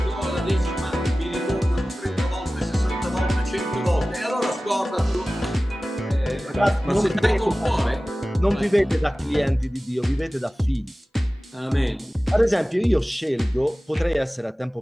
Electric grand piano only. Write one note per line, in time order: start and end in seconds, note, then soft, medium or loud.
0.00 0.20 A3 medium
0.00 0.20 C4 medium
0.00 0.20 E4 medium
0.00 0.21 G4 medium
0.00 0.21 B4 medium
0.49 0.89 F#3 medium
0.49 0.89 C4 medium
0.49 0.90 D4 medium
0.49 0.90 E4 medium
0.49 0.90 B4 loud
0.93 1.31 F#3 medium
0.93 1.31 C4 medium
0.93 1.31 D4 medium
0.93 1.31 E4 medium
0.93 1.31 B4 medium
1.32 2.70 F#3 medium
1.32 2.71 C4 medium
1.32 2.71 D4 medium
1.32 2.71 E4 medium
1.32 2.71 B4 loud
2.73 3.14 A3 medium
2.73 3.14 B3 medium
2.73 3.14 D4 medium
2.73 3.14 F#4 medium
2.73 3.14 B4 loud
3.17 3.55 A3 medium
3.17 3.55 B3 medium
3.17 3.55 D4 medium
3.17 3.55 F#4 medium
3.17 3.55 B4 medium
3.57 4.95 A3 medium
3.57 4.95 B3 medium
3.57 4.95 D4 medium
3.57 4.96 F#4 medium
3.57 4.96 B4 medium
4.98 5.38 A3 medium
4.98 5.38 C4 medium
4.98 5.38 E4 medium
4.98 5.38 G4 medium
4.98 5.38 B4 medium
5.42 5.79 A3 medium
5.42 5.80 C4 medium
5.42 5.80 E4 medium
5.42 5.80 G4 medium
5.42 5.80 B4 medium
5.82 7.19 A3 medium
5.82 7.20 C4 medium
5.82 7.20 E4 medium
5.82 7.20 G4 medium
5.82 7.20 B4 medium
7.22 7.62 A3 medium
7.22 7.62 C4 medium
7.22 7.63 E4 medium
7.22 7.63 G4 medium
7.22 7.63 B4 medium
7.66 8.04 A3 medium
7.66 8.04 C4 medium
7.66 8.04 E4 medium
7.66 8.04 G4 medium
7.66 8.04 B4 medium
8.06 9.17 A3 medium
8.06 9.17 C4 medium
8.06 9.18 E4 medium
8.06 9.18 G4 medium
8.06 9.18 B4 medium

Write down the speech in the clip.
do la decima mi ritornano 30 volte, 60 volte, 100 volte, e allora scordatelo. Eh, Ragazzi, ma se dai col cuore... Non vai. vivete da clienti di Dio, vivete da figli. Amen. Ad esempio, io scelgo, potrei essere a tempo